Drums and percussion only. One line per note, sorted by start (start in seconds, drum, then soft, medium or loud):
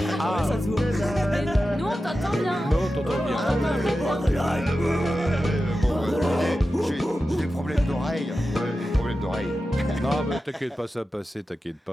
0.38 closed hi-hat medium
0.77 cross-stick medium
0.77 closed hi-hat medium
1.16 closed hi-hat soft
1.55 kick loud
1.55 closed hi-hat medium
1.94 closed hi-hat medium
2.33 cross-stick medium
2.33 closed hi-hat medium
2.71 kick medium
2.71 cross-stick medium
2.71 closed hi-hat soft
3.11 closed hi-hat medium
3.50 closed hi-hat soft
3.88 cross-stick medium
3.88 closed hi-hat medium
4.27 kick medium
4.27 closed hi-hat medium
4.66 closed hi-hat medium
5.06 closed hi-hat medium
5.44 cross-stick medium
5.44 closed hi-hat medium
5.83 kick medium
5.83 closed hi-hat soft
6.22 closed hi-hat medium
6.61 kick medium
6.61 cross-stick medium
6.61 closed hi-hat soft
7.00 cross-stick medium
7.00 closed hi-hat medium
7.39 closed hi-hat soft
7.78 kick medium
7.78 closed hi-hat medium
8.17 closed hi-hat medium
8.55 cross-stick medium
8.55 closed hi-hat medium
8.94 kick medium
8.94 cross-stick medium
8.94 closed hi-hat soft
9.34 closed hi-hat medium
9.73 closed hi-hat soft
10.11 cross-stick medium
10.11 closed hi-hat medium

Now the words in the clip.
Ah, Ouais, ça se voit. Mais nous, on t'entend bien. mais oh, t'entends bien. Ah, pas. Euh, bon, j'ai des- j'ai- j'ai des problèmes d'oreille. Ouais, j'ai des problèmes d'oreille. Non, mais t'inquiète pas, ça va passer, t'inquiète pas.